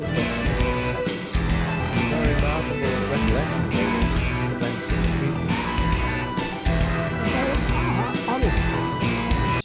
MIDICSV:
0, 0, Header, 1, 6, 480
1, 0, Start_track
1, 0, Key_signature, 1, "minor"
1, 0, Tempo, 442804
1, 1628, Time_signature, 4, 2, 24, 8
1, 10413, End_track
2, 0, Start_track
2, 0, Title_t, "Lead electric guitar"
2, 0, Program_c, 0, 29
2, 100, Note_on_c, 0, 74, 81
2, 247, Note_off_c, 0, 74, 0
2, 247, Note_on_c, 0, 76, 94
2, 373, Note_off_c, 0, 76, 0
2, 412, Note_on_c, 0, 74, 96
2, 535, Note_off_c, 0, 74, 0
2, 535, Note_on_c, 0, 71, 86
2, 677, Note_off_c, 0, 71, 0
2, 708, Note_on_c, 0, 71, 98
2, 1154, Note_off_c, 0, 71, 0
2, 1481, Note_on_c, 0, 86, 107
2, 1785, Note_off_c, 0, 86, 0
2, 1821, Note_on_c, 0, 81, 94
2, 1952, Note_off_c, 0, 81, 0
2, 1957, Note_on_c, 0, 79, 101
2, 2108, Note_off_c, 0, 79, 0
2, 2152, Note_on_c, 0, 81, 93
2, 2286, Note_off_c, 0, 81, 0
2, 2293, Note_on_c, 0, 76, 91
2, 2436, Note_off_c, 0, 76, 0
2, 2446, Note_on_c, 0, 74, 87
2, 2589, Note_off_c, 0, 74, 0
2, 2589, Note_on_c, 0, 76, 95
2, 2744, Note_off_c, 0, 76, 0
2, 2764, Note_on_c, 0, 71, 96
2, 2912, Note_off_c, 0, 71, 0
2, 2934, Note_on_c, 0, 69, 102
2, 3088, Note_off_c, 0, 69, 0
2, 3088, Note_on_c, 0, 71, 84
2, 3234, Note_off_c, 0, 71, 0
2, 3264, Note_on_c, 0, 67, 90
2, 3419, Note_off_c, 0, 67, 0
2, 3419, Note_on_c, 0, 64, 94
2, 3560, Note_off_c, 0, 64, 0
2, 3597, Note_on_c, 0, 67, 100
2, 3729, Note_off_c, 0, 67, 0
2, 3745, Note_on_c, 0, 62, 91
2, 3883, Note_off_c, 0, 62, 0
2, 4058, Note_on_c, 0, 62, 100
2, 4191, Note_on_c, 0, 64, 107
2, 4199, Note_off_c, 0, 62, 0
2, 4449, Note_off_c, 0, 64, 0
2, 5812, Note_on_c, 0, 86, 99
2, 5956, Note_off_c, 0, 86, 0
2, 5961, Note_on_c, 0, 83, 102
2, 6575, Note_off_c, 0, 83, 0
2, 6579, Note_on_c, 0, 81, 97
2, 6738, Note_off_c, 0, 81, 0
2, 6742, Note_on_c, 0, 83, 94
2, 6923, Note_off_c, 0, 83, 0
2, 6923, Note_on_c, 0, 81, 94
2, 7071, Note_off_c, 0, 81, 0
2, 7072, Note_on_c, 0, 79, 89
2, 7224, Note_off_c, 0, 79, 0
2, 7224, Note_on_c, 0, 76, 106
2, 8156, Note_off_c, 0, 76, 0
2, 8672, Note_on_c, 0, 76, 118
2, 8979, Note_off_c, 0, 76, 0
2, 9002, Note_on_c, 0, 79, 84
2, 9149, Note_off_c, 0, 79, 0
2, 9168, Note_on_c, 0, 81, 92
2, 9468, Note_off_c, 0, 81, 0
2, 9479, Note_on_c, 0, 83, 95
2, 9783, Note_off_c, 0, 83, 0
2, 9821, Note_on_c, 0, 86, 92
2, 9942, Note_off_c, 0, 86, 0
2, 9946, Note_on_c, 0, 83, 99
2, 10413, Note_off_c, 0, 83, 0
2, 10413, End_track
3, 0, Start_track
3, 0, Title_t, "Tonewheel organ"
3, 0, Program_c, 1, 16
3, 0, Note_on_c, 1, 67, 75
3, 0, Note_on_c, 1, 71, 72
3, 0, Note_on_c, 1, 76, 71
3, 3508, Note_off_c, 1, 71, 0
3, 3510, Note_off_c, 1, 76, 0
3, 3513, Note_off_c, 1, 67, 0
3, 3559, Note_on_c, 1, 71, 68
3, 3563, Note_on_c, 1, 67, 75
3, 3572, Note_on_c, 1, 64, 75
3, 7355, Note_off_c, 1, 71, 0
3, 7359, Note_off_c, 1, 67, 0
3, 7361, Note_off_c, 1, 64, 0
3, 7382, Note_on_c, 1, 65, 68
3, 7384, Note_on_c, 1, 72, 66
3, 7388, Note_on_c, 1, 68, 68
3, 7511, Note_on_c, 1, 71, 83
3, 7520, Note_on_c, 1, 64, 80
3, 7520, Note_on_c, 1, 67, 85
3, 7545, Note_off_c, 1, 65, 0
3, 7546, Note_off_c, 1, 72, 0
3, 7548, Note_off_c, 1, 68, 0
3, 10413, Note_off_c, 1, 64, 0
3, 10413, Note_off_c, 1, 67, 0
3, 10413, Note_off_c, 1, 71, 0
3, 10413, End_track
4, 0, Start_track
4, 0, Title_t, "Overdriven electric guitar"
4, 0, Program_c, 2, 29
4, 19, Note_on_c, 2, 40, 75
4, 150, Note_off_c, 2, 40, 0
4, 165, Note_on_c, 2, 46, 109
4, 490, Note_off_c, 2, 46, 0
4, 493, Note_on_c, 2, 40, 109
4, 643, Note_on_c, 2, 47, 114
4, 655, Note_off_c, 2, 40, 0
4, 969, Note_off_c, 2, 47, 0
4, 1460, Note_on_c, 2, 40, 97
4, 1601, Note_off_c, 2, 40, 0
4, 1614, Note_on_c, 2, 40, 108
4, 1934, Note_off_c, 2, 40, 0
4, 1955, Note_on_c, 2, 40, 70
4, 2079, Note_off_c, 2, 40, 0
4, 2094, Note_on_c, 2, 46, 101
4, 2414, Note_off_c, 2, 46, 0
4, 2431, Note_on_c, 2, 40, 102
4, 2584, Note_off_c, 2, 40, 0
4, 2595, Note_on_c, 2, 47, 109
4, 2905, Note_off_c, 2, 47, 0
4, 3074, Note_on_c, 2, 43, 102
4, 3384, Note_off_c, 2, 43, 0
4, 3400, Note_on_c, 2, 45, 102
4, 3548, Note_off_c, 2, 45, 0
4, 3549, Note_on_c, 2, 40, 102
4, 3862, Note_off_c, 2, 40, 0
4, 3883, Note_on_c, 2, 40, 75
4, 4003, Note_off_c, 2, 40, 0
4, 4035, Note_on_c, 2, 46, 106
4, 4345, Note_off_c, 2, 46, 0
4, 4358, Note_on_c, 2, 40, 108
4, 4508, Note_off_c, 2, 40, 0
4, 4517, Note_on_c, 2, 47, 100
4, 4826, Note_off_c, 2, 47, 0
4, 5314, Note_on_c, 2, 40, 94
4, 5457, Note_off_c, 2, 40, 0
4, 5470, Note_on_c, 2, 40, 106
4, 5782, Note_off_c, 2, 40, 0
4, 5793, Note_on_c, 2, 40, 75
4, 5918, Note_off_c, 2, 40, 0
4, 5955, Note_on_c, 2, 46, 110
4, 6265, Note_off_c, 2, 46, 0
4, 6279, Note_on_c, 2, 40, 111
4, 6428, Note_off_c, 2, 40, 0
4, 6430, Note_on_c, 2, 47, 113
4, 6742, Note_off_c, 2, 47, 0
4, 7224, Note_on_c, 2, 40, 112
4, 7364, Note_off_c, 2, 40, 0
4, 7377, Note_on_c, 2, 40, 108
4, 7683, Note_off_c, 2, 40, 0
4, 7696, Note_on_c, 2, 40, 76
4, 7829, Note_off_c, 2, 40, 0
4, 7857, Note_on_c, 2, 46, 119
4, 8175, Note_off_c, 2, 46, 0
4, 8181, Note_on_c, 2, 40, 103
4, 8335, Note_on_c, 2, 47, 105
4, 8338, Note_off_c, 2, 40, 0
4, 8654, Note_off_c, 2, 47, 0
4, 9144, Note_on_c, 2, 40, 104
4, 9272, Note_off_c, 2, 40, 0
4, 9285, Note_on_c, 2, 40, 104
4, 9603, Note_off_c, 2, 40, 0
4, 9616, Note_on_c, 2, 40, 81
4, 9748, Note_off_c, 2, 40, 0
4, 9769, Note_on_c, 2, 46, 115
4, 10091, Note_off_c, 2, 46, 0
4, 10095, Note_on_c, 2, 40, 114
4, 10245, Note_on_c, 2, 47, 106
4, 10255, Note_off_c, 2, 40, 0
4, 10413, Note_off_c, 2, 47, 0
4, 10413, End_track
5, 0, Start_track
5, 0, Title_t, "Picked electric bass"
5, 0, Program_c, 3, 34
5, 26, Note_on_c, 3, 28, 84
5, 165, Note_off_c, 3, 28, 0
5, 171, Note_on_c, 3, 34, 86
5, 479, Note_off_c, 3, 34, 0
5, 497, Note_on_c, 3, 28, 101
5, 642, Note_off_c, 3, 28, 0
5, 649, Note_on_c, 3, 35, 93
5, 958, Note_off_c, 3, 35, 0
5, 1461, Note_on_c, 3, 28, 103
5, 1607, Note_off_c, 3, 28, 0
5, 1613, Note_on_c, 3, 28, 88
5, 1921, Note_off_c, 3, 28, 0
5, 1952, Note_on_c, 3, 28, 78
5, 2085, Note_off_c, 3, 28, 0
5, 2092, Note_on_c, 3, 34, 87
5, 2400, Note_off_c, 3, 34, 0
5, 2427, Note_on_c, 3, 28, 84
5, 2575, Note_off_c, 3, 28, 0
5, 2590, Note_on_c, 3, 35, 94
5, 2889, Note_off_c, 3, 35, 0
5, 3070, Note_on_c, 3, 31, 99
5, 3370, Note_off_c, 3, 31, 0
5, 3401, Note_on_c, 3, 33, 94
5, 3543, Note_off_c, 3, 33, 0
5, 3558, Note_on_c, 3, 28, 93
5, 3854, Note_off_c, 3, 28, 0
5, 3880, Note_on_c, 3, 28, 71
5, 4022, Note_off_c, 3, 28, 0
5, 4039, Note_on_c, 3, 34, 98
5, 4335, Note_off_c, 3, 34, 0
5, 4353, Note_on_c, 3, 28, 93
5, 4499, Note_off_c, 3, 28, 0
5, 4513, Note_on_c, 3, 35, 102
5, 4811, Note_off_c, 3, 35, 0
5, 5303, Note_on_c, 3, 28, 98
5, 5453, Note_off_c, 3, 28, 0
5, 5463, Note_on_c, 3, 28, 95
5, 5766, Note_off_c, 3, 28, 0
5, 5786, Note_on_c, 3, 28, 70
5, 5935, Note_off_c, 3, 28, 0
5, 5951, Note_on_c, 3, 34, 83
5, 6250, Note_off_c, 3, 34, 0
5, 6261, Note_on_c, 3, 28, 94
5, 6412, Note_off_c, 3, 28, 0
5, 6424, Note_on_c, 3, 35, 105
5, 6726, Note_off_c, 3, 35, 0
5, 7218, Note_on_c, 3, 28, 89
5, 7370, Note_off_c, 3, 28, 0
5, 7377, Note_on_c, 3, 28, 106
5, 7682, Note_off_c, 3, 28, 0
5, 7703, Note_on_c, 3, 28, 79
5, 7846, Note_off_c, 3, 28, 0
5, 7852, Note_on_c, 3, 34, 97
5, 8159, Note_off_c, 3, 34, 0
5, 8171, Note_on_c, 3, 28, 96
5, 8326, Note_off_c, 3, 28, 0
5, 8338, Note_on_c, 3, 35, 106
5, 8642, Note_off_c, 3, 35, 0
5, 9134, Note_on_c, 3, 28, 98
5, 9282, Note_off_c, 3, 28, 0
5, 9288, Note_on_c, 3, 28, 96
5, 9597, Note_off_c, 3, 28, 0
5, 9615, Note_on_c, 3, 28, 77
5, 9765, Note_off_c, 3, 28, 0
5, 9771, Note_on_c, 3, 34, 95
5, 10078, Note_off_c, 3, 34, 0
5, 10091, Note_on_c, 3, 28, 93
5, 10246, Note_off_c, 3, 28, 0
5, 10264, Note_on_c, 3, 35, 99
5, 10413, Note_off_c, 3, 35, 0
5, 10413, End_track
6, 0, Start_track
6, 0, Title_t, "Drums"
6, 172, Note_on_c, 9, 46, 58
6, 187, Note_on_c, 9, 38, 115
6, 281, Note_off_c, 9, 46, 0
6, 296, Note_off_c, 9, 38, 0
6, 499, Note_on_c, 9, 36, 99
6, 607, Note_off_c, 9, 36, 0
6, 655, Note_on_c, 9, 36, 102
6, 656, Note_on_c, 9, 46, 59
6, 763, Note_off_c, 9, 36, 0
6, 765, Note_off_c, 9, 46, 0
6, 1138, Note_on_c, 9, 46, 59
6, 1154, Note_on_c, 9, 38, 112
6, 1247, Note_off_c, 9, 46, 0
6, 1262, Note_off_c, 9, 38, 0
6, 1461, Note_on_c, 9, 36, 102
6, 1570, Note_off_c, 9, 36, 0
6, 1622, Note_on_c, 9, 36, 97
6, 1631, Note_on_c, 9, 46, 61
6, 1730, Note_off_c, 9, 36, 0
6, 1740, Note_off_c, 9, 46, 0
6, 2116, Note_on_c, 9, 46, 62
6, 2131, Note_on_c, 9, 38, 122
6, 2224, Note_off_c, 9, 46, 0
6, 2239, Note_off_c, 9, 38, 0
6, 2434, Note_on_c, 9, 36, 104
6, 2543, Note_off_c, 9, 36, 0
6, 2592, Note_on_c, 9, 36, 107
6, 2601, Note_on_c, 9, 46, 55
6, 2700, Note_off_c, 9, 36, 0
6, 2710, Note_off_c, 9, 46, 0
6, 3081, Note_on_c, 9, 46, 55
6, 3096, Note_on_c, 9, 38, 102
6, 3189, Note_off_c, 9, 46, 0
6, 3204, Note_off_c, 9, 38, 0
6, 3418, Note_on_c, 9, 38, 65
6, 3489, Note_on_c, 9, 43, 89
6, 3527, Note_off_c, 9, 38, 0
6, 3558, Note_on_c, 9, 36, 104
6, 3567, Note_on_c, 9, 46, 50
6, 3597, Note_off_c, 9, 43, 0
6, 3667, Note_off_c, 9, 36, 0
6, 3675, Note_off_c, 9, 46, 0
6, 4040, Note_on_c, 9, 46, 54
6, 4055, Note_on_c, 9, 38, 117
6, 4149, Note_off_c, 9, 46, 0
6, 4164, Note_off_c, 9, 38, 0
6, 4356, Note_on_c, 9, 36, 97
6, 4465, Note_off_c, 9, 36, 0
6, 4514, Note_on_c, 9, 36, 110
6, 4520, Note_on_c, 9, 46, 57
6, 4623, Note_off_c, 9, 36, 0
6, 4629, Note_off_c, 9, 46, 0
6, 4985, Note_on_c, 9, 46, 65
6, 5001, Note_on_c, 9, 38, 113
6, 5094, Note_off_c, 9, 46, 0
6, 5109, Note_off_c, 9, 38, 0
6, 5311, Note_on_c, 9, 36, 90
6, 5332, Note_on_c, 9, 38, 33
6, 5419, Note_off_c, 9, 36, 0
6, 5440, Note_off_c, 9, 38, 0
6, 5466, Note_on_c, 9, 36, 101
6, 5469, Note_on_c, 9, 46, 60
6, 5574, Note_off_c, 9, 36, 0
6, 5578, Note_off_c, 9, 46, 0
6, 5951, Note_on_c, 9, 46, 67
6, 5966, Note_on_c, 9, 38, 112
6, 6059, Note_off_c, 9, 46, 0
6, 6074, Note_off_c, 9, 38, 0
6, 6266, Note_on_c, 9, 36, 97
6, 6374, Note_off_c, 9, 36, 0
6, 6422, Note_on_c, 9, 36, 104
6, 6428, Note_on_c, 9, 46, 60
6, 6530, Note_off_c, 9, 36, 0
6, 6536, Note_off_c, 9, 46, 0
6, 6894, Note_on_c, 9, 46, 53
6, 6910, Note_on_c, 9, 38, 117
6, 7003, Note_off_c, 9, 46, 0
6, 7018, Note_off_c, 9, 38, 0
6, 7222, Note_on_c, 9, 36, 99
6, 7330, Note_off_c, 9, 36, 0
6, 7379, Note_on_c, 9, 36, 102
6, 7385, Note_on_c, 9, 46, 55
6, 7488, Note_off_c, 9, 36, 0
6, 7493, Note_off_c, 9, 46, 0
6, 7861, Note_on_c, 9, 46, 54
6, 7876, Note_on_c, 9, 38, 116
6, 7969, Note_off_c, 9, 46, 0
6, 7985, Note_off_c, 9, 38, 0
6, 8180, Note_on_c, 9, 36, 102
6, 8288, Note_off_c, 9, 36, 0
6, 8337, Note_on_c, 9, 36, 101
6, 8339, Note_on_c, 9, 46, 59
6, 8446, Note_off_c, 9, 36, 0
6, 8448, Note_off_c, 9, 46, 0
6, 8812, Note_on_c, 9, 46, 60
6, 8827, Note_on_c, 9, 38, 112
6, 8921, Note_off_c, 9, 46, 0
6, 8936, Note_off_c, 9, 38, 0
6, 9136, Note_on_c, 9, 36, 99
6, 9244, Note_off_c, 9, 36, 0
6, 9292, Note_on_c, 9, 36, 101
6, 9292, Note_on_c, 9, 46, 59
6, 9400, Note_off_c, 9, 36, 0
6, 9400, Note_off_c, 9, 46, 0
6, 9766, Note_on_c, 9, 46, 64
6, 9781, Note_on_c, 9, 38, 125
6, 9874, Note_off_c, 9, 46, 0
6, 9889, Note_off_c, 9, 38, 0
6, 10093, Note_on_c, 9, 36, 113
6, 10201, Note_off_c, 9, 36, 0
6, 10266, Note_on_c, 9, 38, 60
6, 10374, Note_off_c, 9, 38, 0
6, 10413, End_track
0, 0, End_of_file